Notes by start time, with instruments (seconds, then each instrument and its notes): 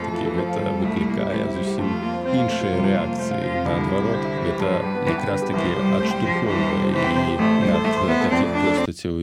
Already playing: grand piano F2, cello F3, violin A4
0.02 grand piano A3
0.14 cello E3, grand piano F4
0.26 grand piano A4
0.37 cello F3, violin A4, grand piano C5
0.49 grand piano F5
0.61 cello G3, grand piano C5
0.73 grand piano A4
0.84 grand piano C2, cello A3, violin E4
0.96 grand piano G3
1.09 cello A#3, grand piano E4
1.20 grand piano G4
1.32 cello A3, grand piano C5
1.43 grand piano E5
1.56 cello G3, grand piano C5
1.67 grand piano G4
1.79 grand piano F2, cello A3, violin F4
1.91 grand piano F3
2.02 cello A#3, grand piano F4
2.14 grand piano C4
2.25 cello C4, violin F4, grand piano C5
2.37 cello A#3, grand piano F5
2.49 cello A3, grand piano C5
2.61 grand piano F4
2.72 grand piano C3, cello G3
2.84 grand piano F3
2.96 cello A#3, grand piano F4
3.07 grand piano C4
3.18 cello A3, violin F4, grand piano C5
3.31 grand piano F5
3.42 cello F3, grand piano C5
3.54 grand piano F4
3.66 grand piano C2, cello D3, violin E4
3.78 grand piano G3
3.89 cello C3, grand piano E4
4.01 grand piano G4
4.13 cello D3, grand piano C5
4.25 grand piano E5
4.36 cello E3, grand piano C5
4.49 grand piano G4
4.60 grand piano G2, cello F3, violin B4
4.72 grand piano G3
4.83 cello G3, grand piano G4
4.95 grand piano B3
5.07 cello E3, grand piano B4
5.18 grand piano G5
5.30 cello D3, grand piano B4
5.42 grand piano G4
5.53 grand piano C2, cello E3, violin C5
5.65 grand piano G3
5.77 cello G3, grand piano G4
5.89 grand piano C4
6.00 cello A3, grand piano C5
6.11 cello G3, grand piano G5
6.23 cello F3, grand piano C5
6.35 grand piano G4
6.46 grand piano G2, cello E3, violin C5
6.58 grand piano G3
6.70 cello G3, grand piano G4
6.81 grand piano C4
6.92 cello E3, violin C5, grand piano C5
7.04 grand piano G5
7.15 cello C3, grand piano C5
7.27 grand piano G4
7.38 grand piano A1, cello A3, violin C5
7.50 grand piano A3
7.62 cello G3, grand piano C5
7.73 grand piano A4
7.84 cello A3, grand piano E5
7.97 grand piano C6
8.08 cello B3, grand piano E5
8.20 grand piano A4
8.30 grand piano F2, cello C4, violin D5
8.43 grand piano A3
8.54 cello D4, grand piano D5
8.66 grand piano A4
8.77 cello C4, grand piano D5